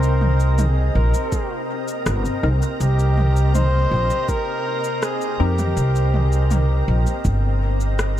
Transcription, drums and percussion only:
0.03 cabasa soft
0.21 mid tom medium
0.40 cabasa soft
0.58 mid tom medium
0.58 cabasa medium
1.14 cabasa soft
1.32 kick loud
1.32 cabasa medium
1.88 cabasa soft
2.06 cross-stick loud
2.06 cabasa medium
2.25 cabasa soft
2.62 cabasa soft
2.81 cabasa medium
2.99 cabasa soft
3.18 mid tom medium
3.36 cabasa soft
3.55 mid tom medium
3.55 cabasa medium
4.10 cabasa soft
4.29 kick loud
4.29 cabasa medium
4.84 cabasa soft
5.03 cross-stick medium
5.03 cabasa medium
5.21 cabasa soft
5.59 mid tom medium
5.59 cabasa soft
5.77 cabasa medium
5.96 cabasa soft
6.14 mid tom medium
6.33 cabasa soft
6.51 mid tom medium
6.51 cabasa medium
7.07 cabasa soft
7.25 kick loud
7.25 cabasa medium
7.81 cabasa soft
7.99 cross-stick loud
7.99 cabasa medium

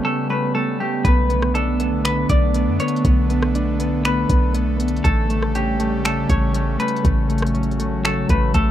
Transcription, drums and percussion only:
1.05 kick loud
1.05 closed hi-hat medium
1.30 closed hi-hat medium
1.42 cross-stick loud
1.55 closed hi-hat medium
1.80 closed hi-hat medium
2.05 finger snap loud
2.05 closed hi-hat medium
2.29 kick loud
2.29 closed hi-hat medium
2.54 closed hi-hat medium
2.80 closed hi-hat medium
2.88 closed hi-hat medium
2.96 closed hi-hat soft
3.05 kick loud
3.05 closed hi-hat medium
3.30 closed hi-hat medium
3.42 cross-stick loud
3.55 closed hi-hat medium
3.80 closed hi-hat medium
4.05 finger snap loud
4.05 closed hi-hat medium
4.29 kick loud
4.29 closed hi-hat medium
4.54 closed hi-hat medium
4.80 closed hi-hat medium
4.88 closed hi-hat medium
4.97 closed hi-hat soft
5.05 kick loud
5.05 closed hi-hat medium
5.30 closed hi-hat medium
5.42 cross-stick medium
5.55 closed hi-hat medium
5.80 closed hi-hat medium
6.05 finger snap loud
6.05 closed hi-hat medium
6.29 kick loud
6.29 closed hi-hat medium
6.54 closed hi-hat medium
6.80 closed hi-hat medium
6.88 closed hi-hat medium
6.96 closed hi-hat soft
7.05 kick loud
7.05 closed hi-hat medium
7.30 closed hi-hat medium
7.38 closed hi-hat soft
7.42 cross-stick loud
7.46 closed hi-hat soft
7.55 closed hi-hat soft
7.63 closed hi-hat soft
7.71 closed hi-hat soft
7.80 closed hi-hat medium
8.05 finger snap loud
8.05 closed hi-hat medium
8.29 kick loud
8.29 closed hi-hat medium
8.54 kick medium
8.54 closed hi-hat medium

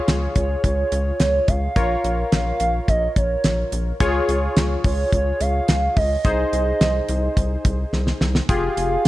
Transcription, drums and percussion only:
0.08 snare loud
0.08 closed hi-hat medium
0.36 kick medium
0.36 closed hi-hat medium
0.64 kick medium
0.64 closed hi-hat medium
0.92 closed hi-hat medium
1.20 snare loud
1.20 closed hi-hat medium
1.48 kick medium
1.48 closed hi-hat medium
1.76 kick loud
1.76 closed hi-hat medium
2.04 closed hi-hat medium
2.32 snare loud
2.32 closed hi-hat medium
2.60 closed hi-hat medium
2.88 kick medium
2.88 closed hi-hat medium
3.16 kick medium
3.16 closed hi-hat medium
3.44 snare loud
3.44 closed hi-hat medium
3.72 closed hi-hat medium
4.00 kick loud
4.00 closed hi-hat medium
4.29 closed hi-hat medium
4.57 snare loud
4.57 closed hi-hat medium
4.84 kick loud
4.84 open hi-hat medium
5.12 kick medium
5.12 closed hi-hat medium
5.41 closed hi-hat medium
5.68 snare loud
5.68 closed hi-hat medium
5.97 kick loud
5.97 open hi-hat medium
6.25 kick loud
6.25 closed hi-hat medium
6.53 closed hi-hat medium
6.81 snare loud
6.81 closed hi-hat medium
7.09 closed hi-hat medium
7.37 kick medium
7.37 closed hi-hat medium
7.65 kick loud
7.65 closed hi-hat medium
7.93 snare medium
8.07 snare medium
8.21 snare medium
8.35 snare medium
8.49 kick loud
8.49 closed hi-hat medium
8.77 closed hi-hat medium

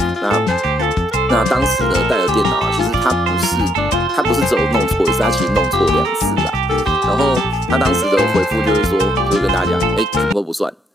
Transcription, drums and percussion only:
0.00 low agogo medium
0.09 maracas soft
0.14 closed hi-hat soft
0.25 maracas soft
0.31 closed hi-hat soft
0.31 low agogo medium
0.31 maracas medium
0.47 snare medium
0.47 closed hi-hat medium
0.47 low agogo medium
0.58 maracas medium
0.64 closed hi-hat soft
0.80 closed hi-hat soft
0.80 low agogo medium
0.80 maracas soft
0.91 maracas medium
0.97 kick medium
0.97 closed hi-hat medium
0.97 maracas soft
1.13 closed hi-hat soft
1.13 low agogo medium
1.13 maracas medium
1.30 closed hi-hat soft
1.30 low agogo medium
1.30 maracas soft
1.46 snare medium
1.46 closed hi-hat medium
1.46 maracas medium
1.62 kick medium
1.62 closed hi-hat soft
1.62 low agogo medium
1.62 maracas soft
1.71 maracas medium
1.79 closed hi-hat soft
1.79 maracas soft
1.94 kick medium
1.94 closed hi-hat medium
1.94 low agogo medium
1.94 maracas loud
2.04 maracas soft
2.12 closed hi-hat soft
2.21 maracas soft
2.28 closed hi-hat soft
2.28 low agogo medium
2.28 maracas medium
2.45 snare medium
2.45 closed hi-hat medium
2.45 low agogo medium
2.61 closed hi-hat soft
2.76 closed hi-hat medium
2.76 low agogo medium
2.76 maracas soft
2.85 maracas medium
2.93 kick medium
2.93 closed hi-hat medium
2.93 maracas soft
3.10 closed hi-hat soft
3.10 low agogo medium
3.10 maracas medium
3.26 closed hi-hat soft
3.26 low agogo medium
3.26 maracas soft
3.42 snare medium
3.42 closed hi-hat medium
3.42 maracas loud
3.59 kick medium
3.59 closed hi-hat soft
3.59 low agogo medium
3.59 maracas soft
3.67 maracas medium
3.75 closed hi-hat soft
3.75 maracas soft
3.91 kick medium
3.91 closed hi-hat medium
3.91 low agogo medium
3.91 maracas loud
4.00 maracas soft
4.09 closed hi-hat soft
4.16 maracas soft
4.26 closed hi-hat soft
4.26 low agogo medium
4.42 snare medium
4.42 closed hi-hat medium
4.42 low agogo medium
4.48 maracas medium
4.59 closed hi-hat soft
4.73 closed hi-hat soft
4.73 low agogo medium
4.73 maracas soft
4.80 maracas medium
4.89 kick medium
4.89 closed hi-hat medium
4.89 maracas soft
5.05 closed hi-hat soft
5.05 low agogo medium
5.05 maracas medium
5.22 closed hi-hat medium
5.22 low agogo medium
5.22 maracas soft
5.38 snare medium
5.38 closed hi-hat medium
5.38 maracas medium
5.55 kick medium
5.55 closed hi-hat soft
5.55 low agogo medium
5.55 maracas soft
5.64 maracas medium
5.72 closed hi-hat soft
5.72 maracas soft
5.87 kick medium
5.87 closed hi-hat medium
5.87 low agogo medium
5.87 maracas medium
5.97 maracas soft
6.05 closed hi-hat soft
6.05 maracas soft
6.21 kick medium
6.21 closed hi-hat soft
6.21 low agogo medium
6.21 maracas medium
6.38 snare medium
6.38 closed hi-hat medium
6.38 low agogo medium
6.46 maracas medium
6.55 closed hi-hat soft
6.63 maracas soft
6.71 closed hi-hat soft
6.71 low agogo medium
6.71 maracas soft
6.78 maracas medium
6.86 kick medium
6.86 closed hi-hat medium
6.86 maracas soft
6.94 maracas soft
7.02 closed hi-hat soft
7.02 low agogo medium
7.02 maracas medium
7.12 maracas soft
7.18 closed hi-hat soft
7.18 low agogo medium
7.18 maracas soft
7.35 snare medium
7.35 closed hi-hat medium
7.35 maracas medium
7.53 closed hi-hat soft
7.53 low agogo medium
7.53 maracas soft
7.62 maracas medium
7.70 closed hi-hat soft
7.85 kick medium
7.85 closed hi-hat medium
7.85 low agogo medium
7.85 maracas medium
7.94 maracas soft
8.03 closed hi-hat soft
8.10 maracas soft
8.18 closed hi-hat medium
8.18 low agogo medium
8.18 maracas medium
8.34 snare medium
8.34 closed hi-hat medium
8.34 low agogo medium
8.43 maracas medium
8.51 closed hi-hat soft
8.67 closed hi-hat soft
8.67 low agogo medium
8.67 maracas soft
8.75 maracas medium
8.83 kick medium
8.83 closed hi-hat medium
8.83 maracas soft
9.00 closed hi-hat soft
9.00 low agogo medium
9.00 maracas medium
9.15 closed hi-hat soft
9.15 low agogo medium
9.15 maracas soft
9.31 snare medium
9.31 closed hi-hat medium
9.31 maracas medium
9.49 kick medium
9.49 closed hi-hat soft
9.49 low agogo medium
9.49 maracas soft
9.57 maracas medium
9.64 closed hi-hat soft
9.64 maracas soft
9.80 kick medium
9.80 closed hi-hat medium
9.80 low agogo soft
9.80 maracas loud
9.89 maracas soft
9.98 closed hi-hat soft
10.06 maracas soft
10.13 closed hi-hat soft
10.13 low agogo medium
10.13 maracas medium

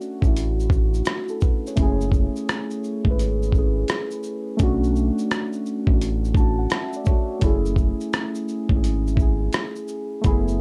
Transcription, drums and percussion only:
0.01 shaker soft
0.22 kick medium
0.22 shaker soft
0.37 closed hi-hat medium
0.37 shaker medium
0.60 shaker soft
0.70 kick medium
0.70 shaker soft
0.94 shaker soft
1.05 cross-stick loud
1.05 closed hi-hat medium
1.05 shaker medium
1.28 shaker soft
1.41 kick medium
1.41 shaker soft
1.67 shaker medium
1.77 kick loud
1.77 closed hi-hat medium
1.77 shaker medium
2.01 shaker soft
2.12 kick medium
2.12 shaker soft
2.36 shaker soft
2.49 cross-stick loud
2.49 closed hi-hat medium
2.49 shaker medium
2.71 shaker soft
2.84 shaker soft
3.05 kick medium
3.19 closed hi-hat medium
3.19 shaker medium
3.42 shaker soft
3.52 kick medium
3.52 shaker soft
3.88 cross-stick loud
3.88 closed hi-hat medium
3.88 shaker medium
4.11 shaker soft
4.23 shaker soft
4.59 kick loud
4.59 closed hi-hat medium
4.59 shaker medium
4.83 shaker soft
4.96 shaker soft
5.18 shaker soft
5.31 cross-stick loud
5.31 closed hi-hat medium
5.31 shaker medium
5.53 shaker soft
5.66 shaker soft
5.87 kick loud
6.01 closed hi-hat medium
6.01 shaker medium
6.25 shaker soft
6.35 kick loud
6.35 shaker soft
6.70 cross-stick loud
6.70 closed hi-hat medium
6.70 shaker medium
6.93 shaker soft
7.05 kick medium
7.05 shaker soft
7.41 kick loud
7.41 closed hi-hat medium
7.41 shaker medium
7.65 shaker soft
7.76 kick medium
7.76 shaker soft
8.01 shaker soft
8.13 cross-stick loud
8.13 closed hi-hat medium
8.13 shaker medium
8.35 shaker soft
8.48 shaker soft
8.69 kick medium
8.84 closed hi-hat medium
8.84 shaker medium
9.07 shaker soft
9.17 kick loud
9.17 shaker soft
9.53 cross-stick loud
9.53 closed hi-hat medium
9.53 shaker medium
9.76 shaker soft
9.88 shaker medium
10.24 kick loud
10.24 closed hi-hat medium
10.24 shaker medium
10.48 shaker soft

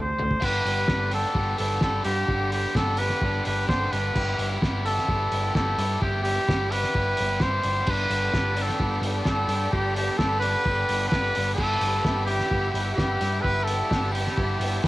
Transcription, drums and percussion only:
0.19 floor tom medium
0.31 kick medium
0.42 kick loud
0.42 crash loud
0.67 open hi-hat medium
0.88 kick loud
0.88 snare loud
1.11 open hi-hat medium
1.35 kick loud
1.58 open hi-hat medium
1.81 kick loud
1.81 snare loud
2.04 open hi-hat medium
2.28 kick loud
2.52 open hi-hat medium
2.75 kick loud
2.75 snare loud
2.97 open hi-hat medium
3.09 snare soft
3.22 kick loud
3.45 open hi-hat medium
3.69 kick loud
3.69 snare loud
3.93 open hi-hat medium
4.15 kick loud
4.15 crash loud
4.39 open hi-hat medium
4.62 kick loud
4.62 snare loud
4.86 open hi-hat medium
4.98 snare soft
5.09 kick loud
5.32 open hi-hat medium
5.55 kick loud
5.55 snare loud
5.79 open hi-hat loud
6.02 kick loud
6.25 open hi-hat loud
6.49 kick loud
6.49 snare loud
6.72 open hi-hat loud
6.83 snare soft
6.95 kick loud
7.17 open hi-hat medium
7.40 kick loud
7.40 snare loud
7.64 open hi-hat medium
7.86 kick loud
7.86 crash loud
8.11 open hi-hat medium
8.34 kick loud
8.34 snare loud
8.57 open hi-hat medium
8.69 snare soft
8.80 kick loud
9.03 open hi-hat medium
9.25 kick loud
9.25 snare loud
9.49 open hi-hat medium
9.73 kick loud
9.96 open hi-hat loud
10.19 kick loud
10.19 snare loud
10.42 open hi-hat loud
10.65 kick loud
10.89 open hi-hat medium
11.12 kick loud
11.12 snare loud
11.35 open hi-hat medium
11.58 kick loud
11.58 crash loud
11.81 open hi-hat medium
12.05 kick loud
12.05 snare loud
12.28 open hi-hat medium
12.39 snare soft
12.51 kick loud
12.75 open hi-hat medium
12.98 kick loud
12.98 snare loud
13.21 open hi-hat medium
13.44 kick loud
13.67 open hi-hat medium
13.91 kick loud
13.91 snare loud
14.15 open hi-hat medium
14.27 snare soft
14.38 kick loud
14.61 open hi-hat medium
14.84 kick loud
14.84 snare loud

